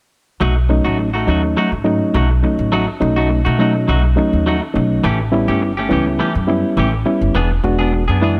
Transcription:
0.40 upright bass B1, clean electric guitar F#3 A3 D#4 F#4
0.56 muted clean electric guitar stroke
0.69 reed electric piano F#3 A3 C#4 D#4, muted clean electric guitar stroke
0.85 upright bass A1, clean electric guitar A3 D#4 F#4
0.98 muted clean electric guitar stroke
1.14 clean electric guitar A3 D#4 F#4
1.27 upright bass D#2, reed electric piano F#3 A3 C#4 D#4, clean electric guitar F#3 A3 D#4 F#4
1.43 muted clean electric guitar stroke
1.57 clean electric guitar F#3 A3 D#4 F#4
1.72 upright bass G#2, muted clean electric guitar stroke
1.84 reed electric piano F#3 A3 C#4 D#4, muted clean electric guitar stroke
2.14 upright bass B1, clean electric guitar F#3 A3 D#4 F#4
2.30 muted clean electric guitar stroke
2.43 reed electric piano F#3 A3 C#4 D#4, muted clean electric guitar stroke
2.59 upright bass A1
2.72 clean electric guitar F#3 A3 D#4 F#4
2.87 muted clean electric guitar stroke
3.00 upright bass B1, reed electric piano F#3 A3 C#4 D#4, muted clean electric guitar stroke
3.16 clean electric guitar A3 D#4 F#4
3.30 muted clean electric guitar stroke
3.45 upright bass B2, clean electric guitar A3 D#4 F#4
3.59 reed electric piano F#3 A3 C#4 D#4, clean electric guitar F#3 A3 D#4 F#4
3.74 muted clean electric guitar stroke
3.88 upright bass B1, clean electric guitar F#3 A3 D#4 F#4
4.04 muted clean electric guitar stroke
4.16 reed electric piano F#3 A3 C#4 D#4, muted clean electric guitar stroke
4.33 upright bass D#2
4.46 clean electric guitar F#3 A3 D#4 F#4
4.62 muted clean electric guitar stroke
4.74 upright bass B1, reed electric piano F#3 A3 C#4 D#4, muted clean electric guitar stroke
5.04 upright bass A1, clean electric guitar E3 A3 C#4 G4
5.20 muted clean electric guitar stroke
5.32 reed electric piano G3 B3 C#4 E4, muted clean electric guitar stroke
5.48 upright bass G1, clean electric guitar A3 C#4 G4
5.62 muted clean electric guitar stroke
5.77 clean electric guitar A3 C#4 G4
5.89 upright bass C#2, clean electric guitar E3 A3 C#4 G4, reed electric piano G3 B3 C#4 E4
6.06 muted clean electric guitar stroke
6.19 clean electric guitar E3 A3 C#4 G4
6.35 upright bass F#2, muted clean electric guitar stroke
6.47 reed electric piano G3 B3 C#4 E4, muted clean electric guitar stroke
6.77 upright bass A1, clean electric guitar E3 A3 C#4 G4
6.92 muted clean electric guitar stroke
7.06 reed electric piano G3 B3 C#4 E4, muted clean electric guitar stroke
7.21 upright bass F#1
7.35 upright bass E1, clean electric guitar E3 B3 D4 G#4
7.51 muted clean electric guitar stroke
7.64 upright bass E1, reed electric piano G#3 B3 D4 F#4, muted clean electric guitar stroke
7.79 clean electric guitar B3 D4 G#4
7.93 muted clean electric guitar stroke
8.08 upright bass F#2, clean electric guitar B3 D4 G#4
8.21 clean electric guitar E3 B3 D4 G#4, reed electric piano G#3 B3 D4 E4

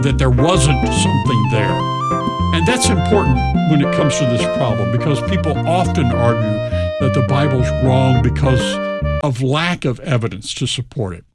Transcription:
Already playing: steel pan G4 A#4
0.11 fingered electric bass C2
0.38 steel pan E4 G4 C5
0.53 fingered electric bass C2, steel pan E4 G4 C5
0.68 recorder G5
0.83 steel pan E4 G4 A4, high conga
0.88 recorder A5
0.96 fingered electric bass G2, low conga
1.06 recorder A#5
1.25 fingered electric bass C3, recorder C6, high conga
1.44 recorder A5
1.54 steel pan E4 G4 C5
1.61 recorder A#5
1.68 steel pan E4 G4 C5, low conga
1.80 recorder C6
2.01 recorder D6
2.11 steel pan E4 G4 C5, low conga
2.20 recorder C6
2.27 high conga
2.39 fingered electric bass F2
2.59 recorder A5
2.68 steel pan F4 A4 C5, high conga
2.77 recorder G5
2.84 fingered electric bass F2, steel pan F4 A4 C5
2.96 recorder F5
3.12 steel pan F4 A4 C5, recorder A5, high conga
3.25 fingered electric bass C2, low conga
3.35 recorder G5
3.54 fingered electric bass F3, recorder F5, high conga
3.82 steel pan F4 A4 C5, recorder D5
3.97 steel pan F4 A4 C5, low conga
4.12 recorder D#5
4.27 high conga
4.39 steel pan F4 A4 C5, recorder D#5, low conga
4.56 high conga
4.70 fingered electric bass A#2, recorder D5
4.98 steel pan D4 F4 A#4, recorder D5
5.08 recorder D5
5.14 steel pan D4 F4 A#4, recorder D5
5.21 recorder D5
5.27 fingered electric bass F2, recorder D5
5.35 recorder D5
5.43 recorder D5
5.54 fingered electric bass A#2, steel pan D4 F4 A#4, recorder F5
5.64 recorder F5
5.72 recorder F5
5.78 recorder F5
5.84 fingered electric bass F2, steel pan D4 F4 A#4, recorder F5
5.94 recorder F5
6.02 recorder F5
6.12 steel pan D4 F4 A#4, recorder D5
6.28 fingered electric bass A#2, steel pan D4 F4 A#4
6.41 recorder D#5
6.70 fingered electric bass F2, recorder D#5
7.00 fingered electric bass G2, recorder D5
7.28 steel pan D4 G4 A#4, recorder D5
7.43 steel pan D4 G4 A#4
7.57 fingered electric bass D2, recorder D#5
7.85 fingered electric bass G2, steel pan D4 G4 A#4, recorder F5
8.14 fingered electric bass D2, steel pan D4 G4 A#4
8.42 steel pan D4 G4 A#4, recorder C5
8.59 fingered electric bass G3, steel pan D4 G4 A#4
8.73 recorder D5
9.02 fingered electric bass D2, recorder D5

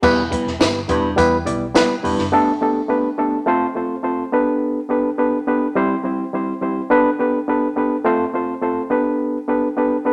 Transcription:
0.02 fingered electric bass E1, baritone saxophone E2, reed electric piano G3 B3 E4 G4 B4, kick, crash, tambourine
0.31 reed electric piano G3 B3 E4 G4 B4, kick, closed hi-hat
0.46 fingered electric bass E1, snare
0.59 fingered electric bass G1, reed electric piano G3 B3 E4 G4 B4, snare, closed hi-hat, tambourine
0.88 fingered electric bass E1, baritone saxophone G2, reed electric piano G3 B3 E4 G4 B4, kick, closed hi-hat
1.16 fingered electric bass E2, reed electric piano G3 B3 E4 G4 B4, kick, closed hi-hat, tambourine
1.45 fingered electric bass B1, reed electric piano G3 B3 E4 G4 D5, closed hi-hat
1.74 reed electric piano G3 B3 E4 G4 B4, snare, closed hi-hat, tambourine
2.03 fingered electric bass E1, baritone saxophone G2, reed electric piano G3 B3 E4 G4 B4, open hi-hat
2.18 fingered electric bass F#1, snare
2.32 reed electric piano A3 B3 D4 G4 A4
2.61 reed electric piano A3 B3 D4 G4 A4
2.88 reed electric piano A3 B3 D4 G4 B4
3.18 reed electric piano A3 B3 D4 G4 A4
3.46 reed electric piano A3 C4 F4 A4 C5
3.75 reed electric piano A3 C4 F4 A4 C5
4.03 reed electric piano A3 C4 F4 A4 C5
4.32 reed electric piano B3 D4 G4 A4 B4
4.89 reed electric piano B3 D4 G4 A4 B4
5.18 reed electric piano B3 D4 G4 A4 B4
5.47 reed electric piano B3 D4 G4 A4 B4
5.75 reed electric piano G3 C4 E4 G4 C5
6.04 reed electric piano G3 C4 E4 G4 C5
6.33 reed electric piano G3 C4 E4 G4 C5
6.61 reed electric piano G3 C4 E4 G4 C5
6.90 reed electric piano B3 D4 G4 A4 B4
7.19 reed electric piano B3 D4 G4 A4 B4
7.48 reed electric piano B3 D4 G4 A4 B4
7.76 reed electric piano B3 D4 G4 A4 B4
8.04 reed electric piano A3 C4 F4 A4 C5
8.34 reed electric piano A3 C4 F4 A4 C5
8.62 reed electric piano A3 C4 F4 A4 C5
8.90 reed electric piano B3 D4 G4 A4 B4
9.48 reed electric piano B3 D4 G4 A4 B4
9.77 reed electric piano B3 D4 G4 A4 B4
10.05 reed electric piano B3 D4 G4 A4 B4

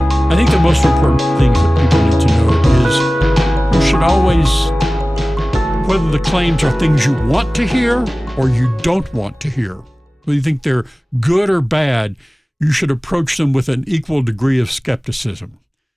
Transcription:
Already playing: sub bass C#2, felt piano C#3 B3 E4, hammered dulcimer G#4 B4, music box B4
0.10 music box C#6, open hi-hat
0.31 music box B4
0.47 music box G#5, snare, open hi-hat
0.68 music box C#5, snare
0.83 felt piano C#3 B3 E4, music box G#4, hammered dulcimer G#4, open hi-hat
1.04 music box C#6
1.19 music box C#5, open hi-hat
1.39 music box B4, kick
1.55 sub bass E2, music box C#6, open hi-hat
1.76 music box B4, snare
1.91 felt piano C#3 B3 E4, music box G#5, snare, open hi-hat
2.12 music box C#5, closed hi-hat
2.28 music box G#4, snare, open hi-hat
2.48 music box C#6, snare
2.64 felt piano C#3 B3 E4, music box C#5, kick, open hi-hat
2.84 music box B4, hammered dulcimer B4
3.00 music box C#6, open hi-hat
3.21 sub bass G#1, music box B4, snare
3.36 music box G#5, snare, open hi-hat
3.57 music box C#5
3.72 felt piano C#3 B3 E4, music box G#4, open hi-hat
3.93 hammered dulcimer G#4, music box C#6
4.09 sub bass C#2, music box C#5, open hi-hat
4.29 music box B4, kick
4.45 sub bass G#1, music box C#6, open hi-hat
4.65 music box B4
4.80 music box G#5, snare, open hi-hat
5.01 music box C#5
5.16 music box G#4, snare, open hi-hat
5.37 music box C#6, snare
5.53 sub bass F#1, felt piano E3 A3 F#4, hammered dulcimer A4, music box C#5, kick, open hi-hat
5.74 music box B4
5.89 music box C#6, open hi-hat
6.10 music box B4
6.25 music box G#5, snare, open hi-hat
6.45 music box C#5, snare
6.61 felt piano E3 A3 F#4, music box G#4, hammered dulcimer B4, open hi-hat
6.81 music box C#6
6.97 music box C#5, open hi-hat
7.18 music box B4, kick
7.34 sub bass A1, music box C#6, open hi-hat
7.54 music box B4, snare
7.70 felt piano E3 A3 F#4, music box G#5, snare, open hi-hat
7.91 music box C#5, closed hi-hat
8.06 music box G#4, snare, open hi-hat
8.27 music box C#6, snare
8.41 felt piano D3 B3 F#4, music box C#5, kick, open hi-hat
8.63 music box B4, hammered dulcimer C#5
8.79 music box C#6, snare, open hi-hat
8.99 sub bass B1, music box B4, snare
9.14 music box G#5, open hi-hat
9.34 music box C#5
9.50 felt piano D3 B3 F#4, music box G#4, open hi-hat
9.71 hammered dulcimer A4, music box C#6, kick
9.86 sub bass B1, music box C#5, open hi-hat
10.06 music box B4
10.22 sub bass F#1, music box C#6, snare, open hi-hat
10.42 music box B4, snare
10.59 music box G#5, open hi-hat
10.79 music box C#5
10.94 sub bass F#1, music box G#4, snare, open hi-hat
11.15 music box C#6, snare

